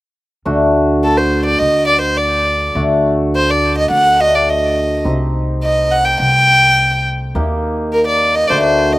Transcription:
0.45 D2 A3 D4 F#4
1.04 A4
1.17 C5
1.45 D5
1.59 D2 D#5
1.88 D5
2.02 C5
2.17 D5
2.75 D2 A3 D4 F#4
3.36 C5
3.50 D5
3.77 D#5
3.91 D2 F#5
4.19 D3 A3 F#4 D#5
4.35 D5
4.49 D#5
5.05 C2 C4 D#4 G4
5.63 D#5
5.91 F#5
6.05 G5
6.20 C2 G5
7.35 D#2 A#3 D#4 G4
7.93 A#4
8.07 D5
8.35 D#5
8.47 D2 A3 D4 F#4 C5 D5
8.63 C5
8.92 D#5

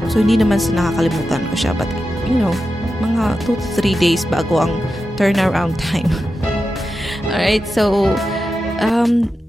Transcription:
0.01 E1 E2 C#4 E4 G#4 B4 G#5, taiko
0.42 B3
0.62 taiko
0.82 G#3
1.22 A3 C#4
1.61 G#3 B3, taiko
2.02 F#3
2.23 taiko
2.43 G#3
2.83 A3 B3, taiko
3.22 E1 E2 G#3 B3 G#4 B4 G#5, taiko
3.83 taiko
4.83 taiko
5.44 taiko
5.63 taiko mid
5.84 taiko mid
6.03 taiko mid
6.24 taiko low
6.43 C#2 C#3 G#3 G#4 C#5 E5 G#5, taiko, impact
6.63 C#2 G#4 C#5
6.83 C#2 G#4
7.03 C#2 G#4 C#5
7.23 C#2 C#3 G#3 G#4 E5, taiko
7.43 C#2 G#4 C#5
7.62 C#2 G#4
7.66 G#4
7.82 C#2 G#4 C#5
8.02 C#2 G#3 E4 G#4 C#5 E5, taiko
8.24 C#2 G#4 C#5
8.43 C#2 G#4
8.64 C#2 G#4 C#5
8.85 C#2 F#3 D#4 G#4 E5

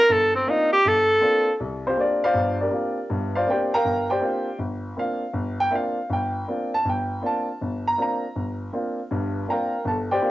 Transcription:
0.00 A#4
0.09 G1 A4
0.35 C4
0.47 A#3 C4 D4 D#4 F4
0.73 G4
0.85 G1 A4
1.21 A#3 C4 D4 F4
1.60 C2
1.87 C4 F4 G4 C5
1.97 A#3 C4 D4 F4 D5
2.01 D4 G4 A#4
2.24 F4 C5 D5 F5
2.34 G1 G2
2.61 D4 G4 A#4 D5
2.71 A#3 C4 D4 F4
3.10 G1 G2
3.35 F4 C5 D5 F5
3.46 A#3 C4 D4 F4 G5
3.51 G4 C5 D5
3.74 A#4 F5 G5 A#5
3.85 G1
4.10 G4 C5 D5 G5
4.21 A#3 C4 D4 F4
4.59 G1
4.97 A#3 C4 D4 F4 F5
5.33 G1
5.60 G5
5.71 A#3 C4 D4 F4 E5
5.75 F5
6.10 G1 G5
6.48 A#3 C4 D4 F4
6.74 A5
6.85 G1
6.89 G5
7.22 A#3 C4 D4 F4
7.26 A5
7.61 G1
7.87 A#5
7.98 A#3 C4 D4 F4
8.02 A#5
8.36 G1
8.73 A#3 C4 D4 F4
9.11 G1 G2
9.48 A#3 C4 D4 F4 A#4 F5 G5 A#5
9.85 G1 A4 A5
10.11 G4 C5 D5 G5
10.22 A#3 C4 D4 F4

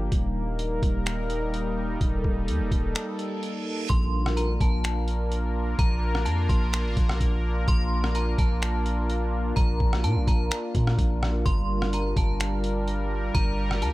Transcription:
Already playing: A#3
0.12 D#1 G3 D#4 A#4, kick, closed hi-hat
0.59 closed hi-hat
0.82 D#1, kick, closed hi-hat
1.06 finger snap, closed hi-hat
1.30 closed hi-hat
1.54 closed hi-hat
2.01 D#1 A4, kick, closed hi-hat
2.24 D#1, kick
2.48 D#2, closed hi-hat
2.60 D#1
2.72 D#1, kick, closed hi-hat
2.95 finger snap, closed hi-hat, reverse cymbal
3.19 closed hi-hat
3.43 closed hi-hat
3.90 A#1 A#3 D4 F4 A#4 C6, kick, closed hi-hat
4.26 cross-stick
4.37 A#5, closed hi-hat
4.61 A#1 A5, kick, closed hi-hat
4.84 finger snap, closed hi-hat
5.08 closed hi-hat
5.32 closed hi-hat
5.79 A#1 A#5, kick, closed hi-hat
6.15 cross-stick
6.25 F2 A5, closed hi-hat
6.49 A#1 C6, kick, closed hi-hat
6.73 finger snap, closed hi-hat
6.85 A1
6.97 A#1, kick, closed hi-hat
7.09 cross-stick
7.20 A#1, kick, closed hi-hat
7.68 A#1 C6, kick, closed hi-hat
8.04 cross-stick
8.15 A#5, closed hi-hat
8.38 A#1 A5, kick, closed hi-hat
8.62 finger snap, closed hi-hat
8.86 closed hi-hat
9.10 closed hi-hat
9.56 A#1 A#5, kick, closed hi-hat
9.80 A#1, kick
9.93 cross-stick
10.04 A#2 A5, closed hi-hat
10.16 A#1
10.27 A#1 A#5, kick, closed hi-hat
10.51 finger snap, closed hi-hat
10.75 A#2, kick, closed hi-hat
10.87 cross-stick
10.98 A#1, kick, closed hi-hat
11.23 cross-stick
11.46 G1 G3 A#4 C6, kick, closed hi-hat
11.82 cross-stick
11.93 A#5, closed hi-hat
12.16 G1 A5, kick, closed hi-hat
12.40 finger snap, closed hi-hat
12.64 closed hi-hat
12.88 closed hi-hat
13.35 G1 A#5, kick, closed hi-hat
13.71 cross-stick
13.82 D2 A5, closed hi-hat

